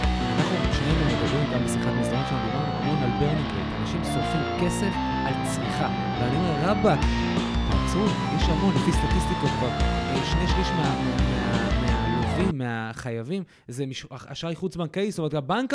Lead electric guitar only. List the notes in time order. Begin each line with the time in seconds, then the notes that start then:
0.03 F#5
0.38 D5
0.55 E5
0.72 D5
0.89 C5
0.99 D5
1.08 E5
1.43 D5
2.13 G5
2.48 F#5
2.84 G5
4.06 F5
4.59 A#5
4.94 A5
5.27 G5
5.46 E5
5.63 F#5
5.81 G5
6.15 F#5
6.33 F#5
6.85 A#5
7.38 D6
7.71 C6
8.06 B5
8.25 G5
8.42 A5
8.59 B5
8.93 A5
9.10 A5
9.63 F5
10.15 A#5
10.50 A5
10.84 G5
11.01 D5
11.70 E5
11.86 A5